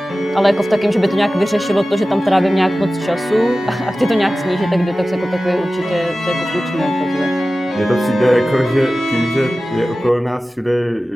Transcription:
Already playing: violin D5
0.08 cello F#3, viola C#4, violin A4 C#6
0.25 viola D4
0.42 viola C#4
0.58 viola B3
0.74 viola A3
0.90 viola B3
1.06 cello C#3, viola C#4, violin C#5 C#6
1.23 viola D4
1.39 viola C#4
1.56 viola B3
1.72 viola A3
1.88 viola G#3
2.04 cello C#3, viola C#4, violin A4 A5
2.21 violin G#5
2.37 cello F#3, violin A5
2.54 violin F#5
2.68 cello E3, violin G#5
2.85 violin A5
3.01 cello D3, viola B3, violin F#4 B5
3.10 violin C#6
3.16 violin B5
3.33 cello C#3
3.48 viola A3
3.63 cello B2, viola G#3
3.80 viola F#3
3.95 cello C#3, viola F3, violin G#4 C#6
4.27 cello D3
4.42 violin B5
4.58 cello F3, violin A5
4.74 violin G#5
4.89 viola F#3, cello F#3, violin A4 F#5
5.19 violin B4
5.35 violin G#5
5.50 violin C#5 A5
5.68 violin B5
5.82 cello E3, viola G#3, violin E5 C#6
6.00 cello D#3
6.13 cello E3, viola A3, violin C#6
6.31 cello C#3
6.45 cello D#3, viola B3, violin B5
6.62 cello E3
6.76 cello F#3, viola C#4, violin C#5 A5
7.09 violin G#5
7.39 violin F#5
7.71 cello G#3, viola D#4, violin C5 G#5
8.02 violin A5
8.19 cello F#3
8.33 cello E3, violin C6
8.51 cello D#3
8.64 cello C#3, viola E4, violin E5 C#6
9.13 cello D#3
9.30 cello E3
9.45 cello F#3
9.60 cello E3, violin G#4 B5
9.93 cello F#3, violin A4 A5

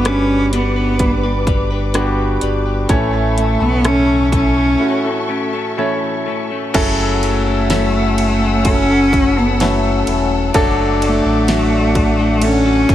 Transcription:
Already playing: sub bass G1, grand piano G2 D3 G3 B3 D4 F#4 B4, string section B4 D6
0.04 grand piano G3 B3 B4, clean electric guitar G3 G4 B4, cello C#4, cross-stick, closed hi-hat
0.53 clean electric guitar G3 D4 G4 B4, cello B3, closed hi-hat
0.76 clean electric guitar D4 G4 B4
0.99 grand piano G3 B3 D4 B4, kick, closed hi-hat
1.23 clean electric guitar D4 G4 B4
1.47 clean electric guitar G3 D4 G4 B4, kick, closed hi-hat
1.71 clean electric guitar D4 G4 B4
1.94 grand piano G3 B3 D4 F#4, clean electric guitar G3 D4 G4 B4, cross-stick, closed hi-hat
2.01 grand piano G4
2.41 sub bass G1, clean electric guitar G3 D4 G4 B4, closed hi-hat
2.66 clean electric guitar D4 G4 B4
2.89 sub bass A1, clean electric guitar A2 E3 A3 C#4 E4 A4, grand piano A2 E3 A3 C#4 E4 C#5, cello A3, string section A4 E5 C#6, kick, closed hi-hat
3.13 clean electric guitar A3 C#4 E4 A4, cross-stick
3.37 grand piano A3 C#4 E4 C#5, closed hi-hat
3.60 sub bass B1, clean electric guitar A3 C#4 E4 A4, cello B3
3.84 clean electric guitar A2 E3 A3 C#4 E4 A4, grand piano A3 C#4 E4 A4, cello C#4, cross-stick, closed hi-hat
4.32 clean electric guitar A3 C#4 E4 A4, cello C#4, kick, closed hi-hat
4.56 clean electric guitar A3 C#4 E4 A4
4.80 grand piano A3 C#4 E4 F#4
5.04 clean electric guitar A3 C#4 E4 A4
5.29 clean electric guitar A3 C#4 E4 A4
5.53 clean electric guitar A3 C#4 E4 A4
5.77 clean electric guitar A2 E3 A3 C#4 E4 A4, grand piano A3 C#4 E4 C#5
6.26 clean electric guitar A3 C#4 E4 A4
6.50 clean electric guitar A3 C#4 E4 A4
6.74 sub bass F#1, grand piano C#3 F#3 C#4 E4 A4, clean electric guitar F#3 A3 C#4 E4 A4, french horn section C#4, string section A4 F#5 E6, kick, crash, ride
7.22 clean electric guitar A3 C#4 E4 A4, cello A3, ride
7.46 clean electric guitar C#4 E4 A4
7.70 grand piano F#3 C#4 E4 A4, clean electric guitar F#3 A3 C#4 E4 A4, snare, ride
7.94 clean electric guitar C#4 E4 A4
8.18 ride
8.42 clean electric guitar C#4 E4 A4
8.65 grand piano F#3 C#4 E4 A4, cello C#4, kick, ride
8.89 clean electric guitar C#4 E4 A4
9.13 clean electric guitar A3 C#4 E4 A4, kick, ride
9.37 cello B3, clean electric guitar C#4 E4 A4
9.60 clean electric guitar F#3 A3 C#4 E4 A4, grand piano F#3 C#4 E4 B4, cello A3, snare, ride
10.07 sub bass E1, clean electric guitar A3 C#4 E4 A4, ride
10.54 sub bass F#1, clean electric guitar F#3 A3 D4 F#4 A4, grand piano F#3 A3 D4 A4, french horn section D4, string section F#5 D6, kick, ride
11.01 clean electric guitar A3 D4 F#4 A4, cello A3, ride
11.25 sub bass A1, clean electric guitar D4 F#4 A4
11.48 grand piano F#3 A3 D4 F#4, clean electric guitar F#3 A3 D4 F#4 A4, snare, ride
11.72 clean electric guitar D4 F#4 A4
11.95 kick, ride
12.19 clean electric guitar D4 F#4 A4
12.42 grand piano D3 F#3 A3 A4, cello C#4, string section C#6, ride
12.66 clean electric guitar D4 F#4 A4
12.89 sub bass F#1, clean electric guitar A3 D4 F#4 A4, kick, ride

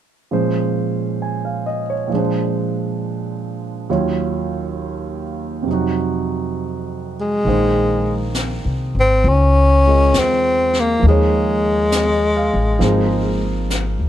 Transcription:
0.31 grand piano A#2 F3 G#3 C#4 C5
1.22 grand piano G#5
1.45 grand piano F5
1.66 grand piano D#5
1.90 grand piano C#5
2.07 grand piano A#2 F3
2.12 grand piano G#3 D4
2.17 grand piano C5
3.90 grand piano D#2 D#3 F#3 F4 C#5
5.62 grand piano F2 C3
5.68 grand piano F#3 D#4
5.73 grand piano F#4
7.21 tenor saxophone G#3
7.45 upright bass A#1, grand piano D#3 A#3 D#4 G#4 C5, brush sweep
8.34 snare, hi-hat pedal
8.65 upright bass C2
8.95 upright bass G#1
9.00 tenor saxophone C4
9.24 upright bass C#2, brush sweep
9.29 tenor saxophone C#4
9.86 grand piano G#3 F4 A#4 D#5
10.14 upright bass E2, snare, hi-hat pedal
10.19 tenor saxophone C4
10.73 snare
10.80 tenor saxophone A#3
10.99 upright bass D#2, grand piano F3 A#3, brush sweep
11.05 tenor saxophone G#3, grand piano D#4 G#4
11.10 grand piano C#5
11.92 grand piano D#5, snare, hi-hat pedal
12.37 grand piano F5
12.54 upright bass A1
12.79 upright bass G#1, grand piano F3 A#3 D#4 G#4, brush sweep, snare
12.84 grand piano C5
13.70 snare, hi-hat pedal
13.99 upright bass D#2

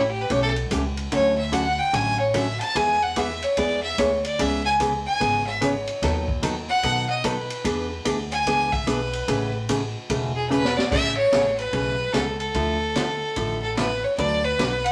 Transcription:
Already playing: upright bass A1
0.01 fiddle E4
0.10 fiddle G4
0.21 fiddle B4
0.30 upright bass B1, hollow-body jazz guitar E3 A3 C#4 G4, fiddle C#5, kick, ride
0.42 fiddle A4
0.56 ride
0.71 upright bass C#2, hollow-body jazz guitar E3 A3 C#4 G4, kick, hi-hat pedal, ride
0.97 ride
1.12 upright bass D2, hollow-body jazz guitar D3 F#3 A3 C#4 F#4, fiddle C#5, kick, ride
1.38 fiddle E5
1.52 hollow-body jazz guitar D3 F#3 A3 C#4 F#4, fiddle F#5, kick, hi-hat pedal, ride
1.79 fiddle G5
1.93 upright bass A1, hollow-body jazz guitar D3 F#3 A3 C#4 F#4, fiddle G#5, kick, ride
2.20 fiddle C#5
2.34 hollow-body jazz guitar D3 F#3 A3 C#4 F#4, fiddle E5, kick, hi-hat pedal, ride
2.60 fiddle A5, ride
2.75 upright bass E2, hollow-body jazz guitar E3 G#3 B3 E4 G#4, fiddle G#5, kick, ride
3.03 fiddle F#5
3.16 hollow-body jazz guitar E3 G#3 B3 E4 G#4, fiddle E5, kick, hi-hat pedal, ride
3.42 fiddle C#5, ride
3.57 upright bass E2, hollow-body jazz guitar E3 G#3 B3 E4 G#4, fiddle D5, kick, ride
3.83 fiddle E5
3.98 upright bass D2, hollow-body jazz guitar E3 G#3 B3 E4 G#4, fiddle C#5, kick, hi-hat pedal, ride
4.24 fiddle D5, ride
4.39 upright bass C#2, hollow-body jazz guitar C#3 E3 B3 C#4 G#4, fiddle E5, kick, ride
4.65 fiddle G#5
4.80 hollow-body jazz guitar C#3 E3 B3 C#4 G#4, kick, hi-hat pedal, ride
5.07 fiddle G#5
5.20 upright bass G#1, hollow-body jazz guitar C#3 E3 B3 C#4 G#4, kick, ride
5.47 fiddle E5
5.61 hollow-body jazz guitar C#3 E3 B3 C#4 G#4, fiddle C#5, kick, hi-hat pedal, ride
5.87 ride
6.02 upright bass D#2, hollow-body jazz guitar D#3 F#3 B3 D#4 A4, kick, snare, ride
6.28 kick
6.43 hollow-body jazz guitar D#3 F#3 B3 D#4 A4, kick, hi-hat pedal, ride
6.69 fiddle F#5
6.83 upright bass B2, hollow-body jazz guitar D#3 F#3 B3 D#4 A4, kick, ride
7.10 fiddle D#5
7.24 hollow-body jazz guitar D#3 F#3 B3 D#4 A4, fiddle B4, kick, hi-hat pedal, ride
7.50 ride
7.64 upright bass E2, hollow-body jazz guitar E3 B3 D4 G#4, kick, ride
8.05 upright bass D2, hollow-body jazz guitar E3 B3 D4 G#4, kick, hi-hat pedal, ride
8.32 fiddle G#5, ride
8.46 upright bass C#2, hollow-body jazz guitar E3 B3 D4 G#4, kick, ride
8.72 fiddle E5, kick
8.87 upright bass B1, hollow-body jazz guitar E3 B3 D4 G#4, fiddle B4, kick, hi-hat pedal, ride
9.13 ride
9.28 upright bass A1, hollow-body jazz guitar C#3 E3 A3 C#4 G#4, kick, ride
9.69 hollow-body jazz guitar C#3 E3 A3 C#4 G#4, kick, hi-hat pedal, ride
10.10 upright bass E1, hollow-body jazz guitar C#3 E3 A3 C#4 G#4, kick, ride
10.36 fiddle G#4
10.50 hollow-body jazz guitar C#3 E3 A3 C#4 G#4, fiddle B4, hi-hat pedal
10.65 snare
10.77 fiddle D5, snare
10.91 upright bass A1, hollow-body jazz guitar C#3 E3 A3 C#4 G#4, fiddle E5, kick, crash
11.17 fiddle C#5
11.32 upright bass A1, hollow-body jazz guitar C#3 E3 A3 C#4 G#4, snare, hi-hat pedal, ride
11.58 fiddle B4, ride
11.73 upright bass B1, hollow-body jazz guitar C#3 E3 A3 C#4 G#4, kick, ride
12.13 upright bass C#2, hollow-body jazz guitar C#3 E3 A3 C#4 G#4, fiddle A4, snare, hi-hat pedal, ride
12.40 fiddle A4, ride
12.54 upright bass D2, hollow-body jazz guitar D3 F3 A3 E4, kick, ride
12.95 hollow-body jazz guitar D3 F3 A3 E4, snare, hi-hat pedal, ride
13.36 upright bass A1, hollow-body jazz guitar D3 F3 A3 E4, kick, ride
13.62 fiddle A4
13.77 hollow-body jazz guitar D3 F3 A3 E4, fiddle B4, snare, hi-hat pedal, ride
14.04 fiddle C#5
14.18 upright bass D2, hollow-body jazz guitar D3 F#3 A3 D4 F#4 B4, fiddle D5, kick, ride
14.45 fiddle B4
14.59 upright bass B1, hollow-body jazz guitar D3 F#3 A3 D4 F#4 B4, snare, hi-hat pedal, ride
14.85 fiddle F#5, ride

